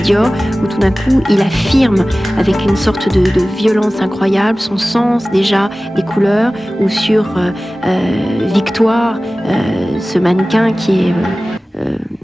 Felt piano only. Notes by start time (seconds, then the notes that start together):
Already playing: G3 A4
0.22 G3 C4 A4
1.65 G3 C4
1.69 A4
2.51 G3 C4 A4
3.94 G3 C4 A4
8.51 G3 A4